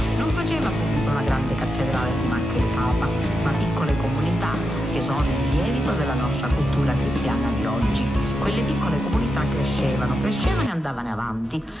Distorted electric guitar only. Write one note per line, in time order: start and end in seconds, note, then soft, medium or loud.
0.00 2.55 A2 medium
0.00 2.59 E3 loud
0.00 2.57 A3 loud
2.58 5.17 A2 medium
2.58 5.20 E3 loud
2.62 5.20 A3 loud
5.18 7.79 C#3 medium
5.18 7.80 G#3 medium
5.18 7.84 C#4 loud
7.81 10.41 C#3 loud
7.81 10.42 G#3 loud
7.81 10.43 C#4 loud
10.43 10.67 A2 medium
10.43 10.62 E3 loud
10.43 10.59 A3 loud
10.59 10.67 E3 medium
10.59 10.67 A3 medium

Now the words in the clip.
non faceva subito una grande cattedrale, rimarca il Papa, ma piccole comunità che sono il lievito della nostra cultura cristiana di oggi. Quelle piccole comunità crescevano, crescevano e andavano avanti.